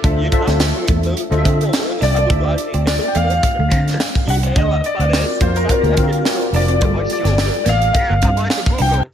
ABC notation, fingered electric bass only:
X:1
M:4/4
L:1/16
Q:"Swing 16ths" 1/4=106
K:Cmix
V:1 name="Fingered electric bass" clef=bass
D,,2 z D,,2 z E,,2 z D,, D,2 z2 C,,2 | [K:Dm] D,,2 z D,,2 z E,,2 z D,, D,2 z2 C,,2 | D,,2 z D,,2 z ^E,,2 z D,, D,2 z2 ^E,,,2 | G,,,2 z G,,,2 z A,,,2 z G,,, G,,2 z2 C,,2 |]